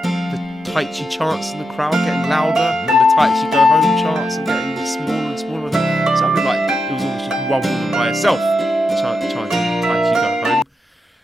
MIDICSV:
0, 0, Header, 1, 3, 480
1, 0, Start_track
1, 0, Key_signature, -1, "major"
1, 0, Tempo, 632911
1, 21, Time_signature, 3, 2, 24, 8
1, 8055, End_track
2, 0, Start_track
2, 0, Title_t, "Mandolin"
2, 0, Program_c, 0, 25
2, 0, Note_on_c, 0, 77, 66
2, 1204, Note_off_c, 0, 77, 0
2, 1460, Note_on_c, 0, 77, 79
2, 1694, Note_off_c, 0, 77, 0
2, 1698, Note_on_c, 0, 76, 72
2, 1938, Note_off_c, 0, 76, 0
2, 1941, Note_on_c, 0, 77, 83
2, 2182, Note_off_c, 0, 77, 0
2, 2185, Note_on_c, 0, 81, 89
2, 2663, Note_off_c, 0, 81, 0
2, 2672, Note_on_c, 0, 81, 98
2, 3150, Note_off_c, 0, 81, 0
2, 3153, Note_on_c, 0, 79, 74
2, 3372, Note_off_c, 0, 79, 0
2, 3395, Note_on_c, 0, 77, 65
2, 4079, Note_off_c, 0, 77, 0
2, 4358, Note_on_c, 0, 76, 83
2, 4598, Note_off_c, 0, 76, 0
2, 4598, Note_on_c, 0, 74, 83
2, 4830, Note_on_c, 0, 76, 81
2, 4838, Note_off_c, 0, 74, 0
2, 5068, Note_off_c, 0, 76, 0
2, 5071, Note_on_c, 0, 79, 89
2, 5517, Note_off_c, 0, 79, 0
2, 5542, Note_on_c, 0, 79, 96
2, 6011, Note_off_c, 0, 79, 0
2, 6014, Note_on_c, 0, 77, 79
2, 6252, Note_on_c, 0, 76, 73
2, 6266, Note_off_c, 0, 77, 0
2, 6947, Note_off_c, 0, 76, 0
2, 7209, Note_on_c, 0, 77, 81
2, 7439, Note_off_c, 0, 77, 0
2, 7457, Note_on_c, 0, 76, 77
2, 7695, Note_off_c, 0, 76, 0
2, 7698, Note_on_c, 0, 77, 81
2, 7922, Note_off_c, 0, 77, 0
2, 7925, Note_on_c, 0, 81, 92
2, 8055, Note_off_c, 0, 81, 0
2, 8055, End_track
3, 0, Start_track
3, 0, Title_t, "Steel-string acoustic guitar"
3, 0, Program_c, 1, 25
3, 25, Note_on_c, 1, 53, 60
3, 29, Note_on_c, 1, 55, 51
3, 31, Note_on_c, 1, 60, 56
3, 31, Note_on_c, 1, 65, 55
3, 35, Note_on_c, 1, 69, 65
3, 488, Note_off_c, 1, 55, 0
3, 497, Note_off_c, 1, 60, 0
3, 497, Note_on_c, 1, 55, 47
3, 500, Note_off_c, 1, 65, 0
3, 504, Note_off_c, 1, 53, 0
3, 506, Note_on_c, 1, 60, 47
3, 509, Note_off_c, 1, 69, 0
3, 509, Note_on_c, 1, 65, 54
3, 519, Note_on_c, 1, 69, 54
3, 735, Note_off_c, 1, 69, 0
3, 740, Note_off_c, 1, 55, 0
3, 743, Note_off_c, 1, 65, 0
3, 744, Note_off_c, 1, 60, 0
3, 744, Note_on_c, 1, 69, 42
3, 752, Note_on_c, 1, 65, 36
3, 760, Note_on_c, 1, 60, 31
3, 982, Note_off_c, 1, 60, 0
3, 983, Note_off_c, 1, 65, 0
3, 983, Note_off_c, 1, 69, 0
3, 986, Note_on_c, 1, 55, 50
3, 991, Note_on_c, 1, 60, 47
3, 992, Note_on_c, 1, 65, 56
3, 1001, Note_on_c, 1, 69, 55
3, 1449, Note_off_c, 1, 60, 0
3, 1449, Note_off_c, 1, 65, 0
3, 1453, Note_off_c, 1, 55, 0
3, 1453, Note_off_c, 1, 69, 0
3, 1453, Note_on_c, 1, 53, 66
3, 1456, Note_on_c, 1, 57, 61
3, 1458, Note_on_c, 1, 60, 70
3, 1458, Note_on_c, 1, 65, 71
3, 1462, Note_on_c, 1, 69, 81
3, 1926, Note_off_c, 1, 57, 0
3, 1935, Note_on_c, 1, 57, 54
3, 1938, Note_off_c, 1, 53, 0
3, 1938, Note_off_c, 1, 65, 0
3, 1941, Note_off_c, 1, 60, 0
3, 1943, Note_off_c, 1, 69, 0
3, 1944, Note_on_c, 1, 60, 56
3, 1948, Note_on_c, 1, 65, 59
3, 1955, Note_on_c, 1, 69, 55
3, 2173, Note_off_c, 1, 69, 0
3, 2179, Note_off_c, 1, 57, 0
3, 2182, Note_off_c, 1, 65, 0
3, 2182, Note_on_c, 1, 69, 42
3, 2184, Note_off_c, 1, 60, 0
3, 2191, Note_on_c, 1, 65, 40
3, 2199, Note_on_c, 1, 60, 36
3, 2420, Note_off_c, 1, 65, 0
3, 2421, Note_off_c, 1, 60, 0
3, 2422, Note_on_c, 1, 57, 51
3, 2423, Note_off_c, 1, 69, 0
3, 2429, Note_on_c, 1, 65, 60
3, 2430, Note_on_c, 1, 60, 58
3, 2437, Note_on_c, 1, 69, 60
3, 2655, Note_off_c, 1, 69, 0
3, 2663, Note_off_c, 1, 57, 0
3, 2664, Note_off_c, 1, 65, 0
3, 2664, Note_on_c, 1, 69, 48
3, 2667, Note_off_c, 1, 60, 0
3, 2673, Note_on_c, 1, 65, 37
3, 2681, Note_on_c, 1, 60, 38
3, 2893, Note_on_c, 1, 53, 65
3, 2894, Note_off_c, 1, 60, 0
3, 2895, Note_off_c, 1, 65, 0
3, 2898, Note_off_c, 1, 69, 0
3, 2901, Note_on_c, 1, 57, 73
3, 2903, Note_on_c, 1, 60, 67
3, 2904, Note_on_c, 1, 65, 74
3, 2907, Note_on_c, 1, 69, 76
3, 3371, Note_off_c, 1, 57, 0
3, 3378, Note_off_c, 1, 53, 0
3, 3380, Note_on_c, 1, 57, 55
3, 3384, Note_off_c, 1, 65, 0
3, 3385, Note_off_c, 1, 69, 0
3, 3388, Note_off_c, 1, 60, 0
3, 3391, Note_on_c, 1, 60, 55
3, 3394, Note_on_c, 1, 65, 63
3, 3407, Note_on_c, 1, 69, 59
3, 3601, Note_off_c, 1, 69, 0
3, 3610, Note_off_c, 1, 65, 0
3, 3610, Note_on_c, 1, 69, 43
3, 3619, Note_on_c, 1, 65, 40
3, 3622, Note_off_c, 1, 57, 0
3, 3623, Note_off_c, 1, 60, 0
3, 3632, Note_on_c, 1, 60, 32
3, 3843, Note_off_c, 1, 60, 0
3, 3844, Note_on_c, 1, 57, 53
3, 3852, Note_on_c, 1, 60, 56
3, 3853, Note_off_c, 1, 69, 0
3, 3855, Note_off_c, 1, 65, 0
3, 3862, Note_on_c, 1, 69, 59
3, 3864, Note_on_c, 1, 65, 61
3, 4334, Note_off_c, 1, 57, 0
3, 4339, Note_on_c, 1, 48, 68
3, 4340, Note_on_c, 1, 52, 66
3, 4343, Note_off_c, 1, 60, 0
3, 4343, Note_off_c, 1, 69, 0
3, 4344, Note_off_c, 1, 65, 0
3, 4346, Note_on_c, 1, 62, 70
3, 4348, Note_on_c, 1, 64, 79
3, 4349, Note_on_c, 1, 55, 71
3, 4351, Note_on_c, 1, 72, 74
3, 4812, Note_off_c, 1, 55, 0
3, 4821, Note_off_c, 1, 48, 0
3, 4821, Note_on_c, 1, 55, 48
3, 4822, Note_off_c, 1, 52, 0
3, 4826, Note_off_c, 1, 64, 0
3, 4827, Note_off_c, 1, 72, 0
3, 4830, Note_off_c, 1, 62, 0
3, 4833, Note_on_c, 1, 62, 63
3, 4835, Note_on_c, 1, 64, 54
3, 4841, Note_on_c, 1, 72, 61
3, 5054, Note_off_c, 1, 72, 0
3, 5056, Note_off_c, 1, 64, 0
3, 5062, Note_off_c, 1, 55, 0
3, 5063, Note_on_c, 1, 72, 39
3, 5064, Note_off_c, 1, 62, 0
3, 5065, Note_on_c, 1, 64, 44
3, 5073, Note_on_c, 1, 62, 36
3, 5078, Note_on_c, 1, 55, 32
3, 5289, Note_off_c, 1, 55, 0
3, 5296, Note_off_c, 1, 62, 0
3, 5298, Note_on_c, 1, 55, 55
3, 5303, Note_off_c, 1, 72, 0
3, 5304, Note_off_c, 1, 64, 0
3, 5305, Note_on_c, 1, 62, 58
3, 5313, Note_on_c, 1, 64, 59
3, 5320, Note_on_c, 1, 72, 63
3, 5779, Note_on_c, 1, 48, 63
3, 5781, Note_off_c, 1, 55, 0
3, 5785, Note_off_c, 1, 72, 0
3, 5787, Note_on_c, 1, 52, 74
3, 5788, Note_off_c, 1, 64, 0
3, 5789, Note_on_c, 1, 55, 76
3, 5790, Note_off_c, 1, 62, 0
3, 5793, Note_on_c, 1, 62, 80
3, 5794, Note_on_c, 1, 72, 78
3, 6261, Note_off_c, 1, 48, 0
3, 6265, Note_off_c, 1, 52, 0
3, 6266, Note_off_c, 1, 55, 0
3, 6269, Note_off_c, 1, 72, 0
3, 6272, Note_off_c, 1, 62, 0
3, 6275, Note_on_c, 1, 55, 49
3, 6275, Note_on_c, 1, 62, 51
3, 6284, Note_on_c, 1, 64, 55
3, 6288, Note_on_c, 1, 72, 63
3, 6502, Note_off_c, 1, 72, 0
3, 6508, Note_off_c, 1, 64, 0
3, 6509, Note_off_c, 1, 55, 0
3, 6509, Note_off_c, 1, 62, 0
3, 6511, Note_on_c, 1, 72, 41
3, 6517, Note_on_c, 1, 64, 40
3, 6524, Note_on_c, 1, 62, 38
3, 6528, Note_on_c, 1, 55, 36
3, 6732, Note_off_c, 1, 55, 0
3, 6738, Note_off_c, 1, 62, 0
3, 6741, Note_on_c, 1, 55, 52
3, 6747, Note_off_c, 1, 64, 0
3, 6747, Note_off_c, 1, 72, 0
3, 6747, Note_on_c, 1, 62, 49
3, 6756, Note_on_c, 1, 64, 56
3, 6760, Note_on_c, 1, 72, 63
3, 6973, Note_off_c, 1, 72, 0
3, 6979, Note_off_c, 1, 64, 0
3, 6982, Note_off_c, 1, 55, 0
3, 6982, Note_on_c, 1, 72, 49
3, 6985, Note_off_c, 1, 62, 0
3, 6989, Note_on_c, 1, 64, 44
3, 6997, Note_on_c, 1, 62, 45
3, 7001, Note_on_c, 1, 55, 41
3, 7212, Note_on_c, 1, 46, 65
3, 7213, Note_off_c, 1, 62, 0
3, 7218, Note_on_c, 1, 53, 73
3, 7220, Note_off_c, 1, 55, 0
3, 7221, Note_off_c, 1, 64, 0
3, 7222, Note_on_c, 1, 62, 74
3, 7223, Note_off_c, 1, 72, 0
3, 7223, Note_on_c, 1, 58, 73
3, 7224, Note_on_c, 1, 65, 67
3, 7228, Note_on_c, 1, 70, 76
3, 7676, Note_off_c, 1, 58, 0
3, 7685, Note_on_c, 1, 58, 47
3, 7686, Note_off_c, 1, 62, 0
3, 7691, Note_off_c, 1, 65, 0
3, 7695, Note_on_c, 1, 62, 53
3, 7697, Note_off_c, 1, 46, 0
3, 7700, Note_off_c, 1, 70, 0
3, 7700, Note_on_c, 1, 65, 62
3, 7701, Note_off_c, 1, 53, 0
3, 7709, Note_on_c, 1, 70, 61
3, 7915, Note_off_c, 1, 70, 0
3, 7924, Note_off_c, 1, 65, 0
3, 7924, Note_on_c, 1, 70, 45
3, 7933, Note_on_c, 1, 65, 41
3, 7934, Note_off_c, 1, 58, 0
3, 7934, Note_off_c, 1, 62, 0
3, 7943, Note_on_c, 1, 62, 40
3, 7948, Note_on_c, 1, 58, 34
3, 8055, Note_off_c, 1, 58, 0
3, 8055, Note_off_c, 1, 62, 0
3, 8055, Note_off_c, 1, 65, 0
3, 8055, Note_off_c, 1, 70, 0
3, 8055, End_track
0, 0, End_of_file